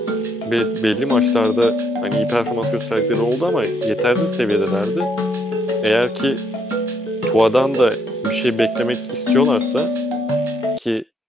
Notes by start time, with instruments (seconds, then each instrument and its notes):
Already playing: kalimba B4
0.07 kalimba A3, marimba A4, maracas
0.24 maracas
0.41 kalimba E5
0.58 kalimba A3, marimba A4, maracas
0.76 maracas
0.93 kalimba B4
1.10 kalimba B3 D5, maracas
1.27 maracas
1.45 kalimba C#5
1.61 kalimba D5, maracas
1.79 maracas
1.96 kalimba F#5
2.12 kalimba D3, marimba D5, maracas
2.29 maracas
2.46 kalimba A4, marimba F#5
2.63 kalimba D3, marimba C#5, maracas
2.80 maracas
2.96 kalimba E4, marimba B4
3.13 kalimba D3 F#4, maracas
3.31 maracas
3.48 marimba A4
3.64 kalimba F#4, maracas
3.81 marimba C#5, maracas
3.98 kalimba A4, marimba B4
4.15 kalimba F#3, marimba C#5, maracas
4.32 maracas
4.50 marimba A4, kalimba C#5
4.66 kalimba F#3, maracas
4.83 marimba A4, maracas
5.00 marimba C#5, kalimba G#5
5.18 kalimba F#3 A4, marimba A4, maracas
5.34 maracas
5.52 kalimba G#4, marimba A4
5.68 kalimba A4, marimba C#5, maracas
5.85 maracas
6.02 kalimba C#5
6.19 kalimba A3, maracas
6.37 maracas
6.54 kalimba E5
6.70 kalimba A3, marimba B4, maracas
6.88 maracas
7.06 marimba A4
7.22 kalimba E3 G#4, marimba B4, maracas
7.39 maracas
7.57 kalimba F#4, marimba C#5
7.74 kalimba G#4, marimba B4, maracas
7.91 maracas
8.07 kalimba B4
8.25 kalimba A3, marimba C#5, maracas
8.42 maracas
8.59 kalimba E5, marimba E5
8.75 kalimba A3, marimba C#5, maracas
8.93 maracas
9.09 kalimba B4
9.26 kalimba B3 D5, maracas
9.44 maracas
9.61 kalimba C#5
9.77 kalimba D5, maracas
9.95 maracas
10.11 kalimba F#5
10.29 kalimba D3, marimba D5, maracas
10.46 maracas
10.63 kalimba A4, marimba E5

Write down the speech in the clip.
be- belli maçlarda hani iyi performans gösterdikleri oldu ama yetersiz seviyedelerdi. Eğer ki Tua'dan da bir şey beklemek istiyorlarsa ki